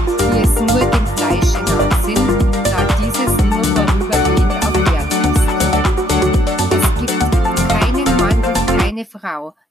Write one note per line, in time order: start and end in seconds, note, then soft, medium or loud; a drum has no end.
0.00 3.35 G3 medium
0.00 3.35 D4 medium
0.00 3.35 F4 medium
0.00 3.35 A#4 medium
0.00 3.35 A5 medium
0.00 8.92 D6 medium
0.07 0.10 F4 medium
0.07 shaker soft
0.19 0.28 F1 medium
0.19 0.53 G2 medium
0.19 0.53 G3 medium
0.19 0.53 D4 medium
0.19 0.22 G4 medium
0.19 0.53 A#4 medium
0.19 0.53 F5 medium
0.19 open hi-hat loud
0.19 shaker loud
0.32 0.40 G1 medium
0.32 0.36 F4 medium
0.32 shaker soft
0.44 kick loud
0.44 high conga medium
0.44 shaker medium
0.56 0.63 G2 medium
0.56 0.63 G3 medium
0.56 0.63 D4 medium
0.56 0.63 A#4 medium
0.56 0.63 F5 medium
0.56 shaker soft
0.68 0.77 G1 medium
0.68 0.73 F5 medium
0.68 open hi-hat loud
0.68 high conga medium
0.68 shaker loud
0.81 0.89 G1 medium
0.81 0.91 G2 medium
0.81 0.91 G3 medium
0.81 0.91 D4 medium
0.81 0.88 F4 medium
0.81 0.91 A#4 medium
0.81 0.91 F5 medium
0.81 shaker soft
0.93 0.96 F4 medium
0.93 kick loud
0.93 clap loud
0.93 shaker medium
1.06 1.14 G1 medium
1.06 shaker soft
1.17 1.28 G2 medium
1.17 1.28 G3 medium
1.17 1.28 D4 medium
1.17 1.28 A#4 medium
1.17 1.28 F5 medium
1.17 open hi-hat loud
1.17 shaker medium
1.30 1.38 G1 medium
1.30 1.33 F4 medium
1.30 high conga medium
1.30 shaker soft
1.42 1.76 G2 medium
1.42 1.76 G3 medium
1.42 1.76 D4 medium
1.42 1.47 F4 medium
1.42 1.76 A#4 medium
1.42 1.76 F5 medium
1.42 kick loud
1.42 shaker medium
1.55 1.59 F5 medium
1.55 clap soft
1.55 shaker soft
1.67 1.75 G1 medium
1.67 open hi-hat loud
1.67 mid tom medium
1.67 shaker loud
1.79 1.87 G1 medium
1.79 1.86 G2 medium
1.79 1.86 G3 medium
1.79 1.86 D4 medium
1.79 1.86 A#4 medium
1.79 1.84 D5 medium
1.79 1.86 D5 medium
1.79 shaker soft
1.91 1.94 F4 medium
1.91 kick loud
1.91 clap loud
1.91 shaker medium
2.03 2.07 F4 medium
2.03 shaker soft
2.16 2.24 G1 loud
2.16 2.50 G2 medium
2.16 2.50 G3 medium
2.16 2.50 D4 medium
2.16 2.19 G4 medium
2.16 2.50 A#4 medium
2.16 2.50 F5 medium
2.16 open hi-hat loud
2.16 shaker medium
2.29 2.37 G1 medium
2.29 2.33 F4 medium
2.29 mid tom medium
2.29 shaker soft
2.40 kick loud
2.40 high conga medium
2.40 shaker soft
2.53 2.59 G2 medium
2.53 2.59 G3 medium
2.53 2.59 D4 medium
2.53 2.59 A#4 medium
2.53 2.60 A#4 medium
2.53 2.59 F5 medium
2.53 open hi-hat medium
2.53 shaker soft
2.65 2.74 G1 medium
2.65 2.72 D5 loud
2.65 open hi-hat loud
2.65 high conga medium
2.65 shaker medium
2.78 2.86 F1 medium
2.78 2.84 G2 medium
2.78 2.84 G3 medium
2.78 2.84 D4 medium
2.78 2.84 A#4 medium
2.78 2.82 D5 medium
2.78 2.84 G5 loud
2.78 shaker soft
2.89 2.95 D5 medium
2.89 kick loud
2.89 clap loud
2.89 shaker medium
3.02 3.10 G1 medium
3.02 shaker soft
3.14 3.21 G3 medium
3.14 3.21 D4 medium
3.14 3.21 A#4 medium
3.14 3.21 F5 medium
3.14 open hi-hat loud
3.14 shaker loud
3.27 3.35 G1 medium
3.27 3.30 F4 medium
3.27 high conga medium
3.27 shaker soft
3.39 3.73 F#3 medium
3.39 8.92 A3 medium
3.39 3.73 D4 medium
3.39 7.28 D4 medium
3.39 3.44 F#4 medium
3.39 7.28 F#4 medium
3.39 3.73 A4 medium
3.39 3.73 F#5 medium
3.39 kick loud
3.39 closed hi-hat soft
3.39 high bongo medium
3.39 shaker soft
3.51 3.56 A5 medium
3.51 shaker soft
3.63 3.72 D2 medium
3.63 open hi-hat loud
3.63 mid tom medium
3.63 shaker loud
3.76 3.84 D2 medium
3.76 3.82 F#3 medium
3.76 3.82 D4 medium
3.76 3.82 A4 medium
3.76 3.82 D5 medium
3.76 3.81 F#5 medium
3.76 closed hi-hat medium
3.76 high bongo soft
3.76 shaker soft
3.88 3.91 F#4 medium
3.88 kick loud
3.88 clap loud
3.88 closed hi-hat soft
3.88 shaker soft
4.01 4.04 F#4 medium
4.01 shaker soft
4.13 4.21 C2 medium
4.13 4.47 F#3 medium
4.13 4.47 D4 medium
4.13 4.47 A4 medium
4.13 4.16 A4 medium
4.13 4.47 F#5 medium
4.13 open hi-hat loud
4.13 high bongo medium
4.13 shaker loud
4.25 4.33 D2 medium
4.25 4.30 F#4 medium
4.25 closed hi-hat medium
4.25 shaker soft
4.37 kick loud
4.37 closed hi-hat soft
4.37 high conga medium
4.37 shaker soft
4.50 4.56 F#3 medium
4.50 4.56 D4 medium
4.50 4.56 A4 medium
4.50 4.57 D5 medium
4.50 4.56 F#5 medium
4.50 high bongo soft
4.50 shaker soft
4.62 4.70 D2 medium
4.62 4.67 A5 medium
4.62 open hi-hat loud
4.62 high conga medium
4.62 shaker medium
4.74 4.83 D2 medium
4.74 4.84 F#3 medium
4.74 4.84 D4 medium
4.74 4.81 F#4 medium
4.74 4.84 A4 medium
4.74 4.84 F#5 medium
4.74 closed hi-hat medium
4.74 shaker soft
4.86 4.89 F#4 medium
4.86 kick loud
4.86 clap loud
4.86 closed hi-hat soft
4.86 high bongo medium
4.86 shaker soft
4.99 5.07 D2 medium
4.99 shaker soft
5.11 5.21 F#3 medium
5.11 5.21 D4 medium
5.11 5.21 A4 medium
5.11 5.21 F#5 medium
5.11 open hi-hat loud
5.11 shaker medium
5.24 5.32 D2 medium
5.24 5.31 F#5 medium
5.24 closed hi-hat medium
5.24 high bongo soft
5.24 high conga medium
5.24 shaker soft
5.36 5.70 F#3 medium
5.36 5.70 D4 medium
5.36 5.41 F#4 medium
5.36 5.70 A4 medium
5.36 5.70 F#5 medium
5.36 kick loud
5.36 closed hi-hat medium
5.36 shaker soft
5.48 5.53 A5 medium
5.48 clap soft
5.48 shaker soft
5.60 5.69 D2 medium
5.60 open hi-hat loud
5.60 mid tom medium
5.60 high bongo medium
5.60 shaker medium
5.73 5.81 D2 medium
5.73 5.79 F#3 medium
5.73 5.79 D4 medium
5.73 5.79 A4 medium
5.73 5.79 D5 medium
5.73 5.78 F#5 medium
5.73 closed hi-hat medium
5.73 shaker soft
5.85 5.88 F#4 medium
5.85 kick loud
5.85 clap loud
5.85 closed hi-hat soft
5.85 shaker soft
5.97 6.00 F#4 medium
5.97 high bongo soft
5.97 shaker soft
6.09 6.18 D2 loud
6.09 6.44 F#3 medium
6.09 6.44 D4 medium
6.09 6.12 A4 medium
6.09 6.44 A4 medium
6.09 6.44 F#5 medium
6.09 open hi-hat loud
6.09 shaker medium
6.22 6.30 D2 medium
6.22 6.27 F#4 medium
6.22 closed hi-hat medium
6.22 mid tom medium
6.22 shaker soft
6.34 kick loud
6.34 closed hi-hat soft
6.34 high bongo medium
6.34 high conga medium
6.34 shaker soft
6.47 6.53 F#3 medium
6.47 6.53 D4 medium
6.47 6.53 A4 medium
6.47 6.54 D5 medium
6.47 6.53 F#5 medium
6.47 open hi-hat medium
6.47 shaker soft
6.58 6.67 F#2 medium
6.58 6.63 A5 medium
6.58 open hi-hat loud
6.58 high conga medium
6.58 shaker medium
6.71 6.79 F#2 medium
6.71 6.81 F#3 medium
6.71 6.81 D4 medium
6.71 6.78 F#4 medium
6.71 6.81 A4 medium
6.71 6.81 F#5 medium
6.71 closed hi-hat medium
6.71 high bongo soft
6.71 shaker soft
6.83 6.86 F#4 medium
6.83 kick loud
6.83 clap loud
6.83 closed hi-hat soft
6.83 shaker soft
6.96 7.04 D2 medium
6.96 shaker soft
7.08 7.18 F#3 medium
7.08 7.18 D4 medium
7.08 7.18 A4 medium
7.08 7.18 F#5 medium
7.08 open hi-hat loud
7.08 high bongo medium
7.08 shaker medium
7.20 7.28 D2 medium
7.20 7.27 F#5 medium
7.20 closed hi-hat medium
7.20 high conga medium
7.20 shaker soft
7.32 7.67 F3 medium
7.32 8.92 C4 medium
7.32 7.67 C4 medium
7.32 8.92 F4 medium
7.32 7.37 F4 medium
7.32 7.67 A4 medium
7.32 7.67 F5 medium
7.32 kick loud
7.32 closed hi-hat medium
7.32 shaker soft
7.44 7.50 A5 medium
7.44 high bongo soft
7.44 shaker soft
7.57 7.65 F1 medium
7.57 open hi-hat loud
7.57 mid tom medium
7.57 shaker medium
7.70 7.78 F1 medium
7.70 7.76 F3 medium
7.70 7.76 C4 medium
7.70 7.76 A4 medium
7.70 7.76 D#5 medium
7.70 7.74 F5 medium
7.70 closed hi-hat medium
7.70 shaker soft
7.82 7.85 F4 medium
7.82 kick loud
7.82 clap loud
7.82 closed hi-hat medium
7.82 high bongo medium
7.82 shaker medium
7.94 7.97 F4 medium
7.94 shaker soft
8.06 8.15 D#1 medium
8.06 8.40 F3 medium
8.06 8.40 C4 medium
8.06 8.40 A4 medium
8.06 8.09 A4 medium
8.06 8.40 F5 medium
8.06 open hi-hat loud
8.06 shaker medium
8.19 8.27 F1 medium
8.19 8.23 F4 medium
8.19 closed hi-hat medium
8.19 high bongo soft
8.19 shaker soft
8.30 kick loud
8.30 closed hi-hat medium
8.30 high conga medium
8.30 shaker soft
8.43 8.50 F3 medium
8.43 8.50 C4 medium
8.43 8.50 A4 medium
8.43 8.50 C5 medium
8.43 8.50 F5 medium
8.43 shaker soft
8.55 8.64 F1 medium
8.55 8.60 A5 medium
8.55 open hi-hat loud
8.55 high bongo medium
8.55 high conga medium
8.55 shaker medium
8.68 8.76 F1 medium
8.68 8.78 F3 medium
8.68 8.78 C4 medium
8.68 8.75 F4 medium
8.68 8.78 A4 medium
8.68 8.78 F5 medium
8.68 closed hi-hat medium
8.68 shaker soft
8.79 8.83 F4 medium
8.79 kick loud
8.79 clap loud
8.79 closed hi-hat medium
8.79 shaker soft